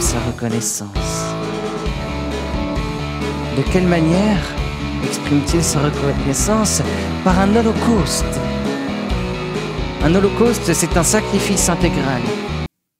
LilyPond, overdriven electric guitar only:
\new Staff \with { instrumentName = "Overdriven electric guitar" } { \clef bass \time 4/4 \key e \mixolydian \tempo 4 = 132 <e, b, e>8 r4. <a, e a>2 | <d a>8 <d a>8 <d b>8 <d a>8 <d a>8 <d a>8 <d b>8 <d a>8 | <d a>8 <d a>8 <d b>8 <d a>8 <d a>8 <d a>8 <d b>8 <d a>8 | <e, b,>8 <e, b,>8 <e, cis>8 <e, b,>8 <e, b,>8 <e, b,>8 <e, cis>8 <e, b,>8 |
<e, b,>8 <e, b,>8 <e, cis>8 <e, b,>8 <e, b,>8 <e, b,>8 <e, cis>8 <e, b,>8 | <b, fis>8 <b, fis>8 <b, gis>8 <b, fis>8 <b, fis>8 <b, fis>8 <b, gis>8 <b, fis>8 | <b, fis>8 <b, fis>8 <b, gis>8 <b, fis>8 <b, fis>8 <b, fis>8 <b, gis>8 <b, fis>8 | }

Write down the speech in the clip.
sa reconnaissance. De quelle manière exprime-t-il sa reconnaissance? Par un holocauste. Un holocauste, c'est un sacrifice intégral.